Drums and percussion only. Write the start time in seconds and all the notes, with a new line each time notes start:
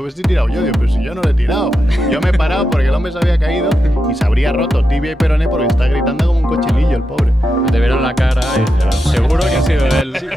0.24 kick
0.74 kick
1.23 kick
1.73 kick
2.23 kick
2.72 kick
3.22 kick
3.71 kick
4.21 kick
4.71 kick
5.20 kick
5.70 kick
6.19 kick
6.69 kick
7.18 kick
7.68 kick
8.17 kick, closed hi-hat
8.31 closed hi-hat
8.42 open hi-hat
8.56 closed hi-hat
8.67 kick, closed hi-hat
8.80 closed hi-hat
8.92 open hi-hat
9.17 kick, closed hi-hat
9.30 closed hi-hat
9.41 open hi-hat
9.66 kick, closed hi-hat
9.80 closed hi-hat
9.91 open hi-hat